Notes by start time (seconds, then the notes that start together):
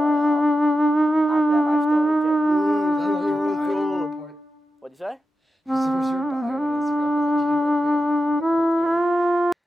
Already playing: D4
0.97 D#4
1.46 D4
1.98 D#4
2.47 D4
5.68 C4
6.24 D4
6.32 C4
6.42 A#3
6.50 C4
6.59 D4
8.42 E4
8.86 F4